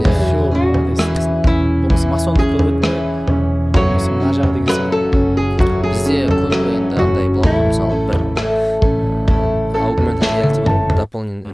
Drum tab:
SD |----r-------r---|----r-------r---|----r-------o---|
T1 |----------------|----------------|-------------o--|
T2 |----------------|----------------|--------------o-|
FT |o--o-------o--o-|o--o----o--o--o-|o--o----o--o---o|
BD |o-----o-o-o-----|o-----o-o-------|o-----o-o-------|